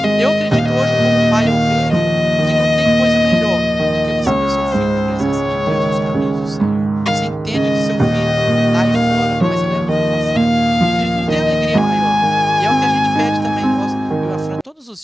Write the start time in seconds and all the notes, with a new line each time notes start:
Already playing: G#1 G#2 D#3 G#3 C4
0.04 G#3 D#5
0.51 D#1 D#2 D#5
0.58 F5
0.66 D#5
0.99 A#2
1.44 D#3 F5
1.92 F3 D#5
2.38 D#3
2.85 A#2
3.32 F3
3.80 D#3
4.26 C#2 C#5
4.72 G#2 C5
5.19 C#3 C#5
5.67 D#3
6.14 C#3
6.60 G#2
7.06 D#3 F5
7.53 C#3 D#5
8.00 D#1 D#2 D#5
8.47 A#2
8.94 D#3 F5
9.41 F3 C#5
9.89 D#3 D#5
10.35 A#2 F5
10.81 F3
11.28 D#3 D#5
11.75 G#1 G#2 G#5
12.22 D#3
12.69 C4
13.15 D#4
13.63 C4
14.10 D#3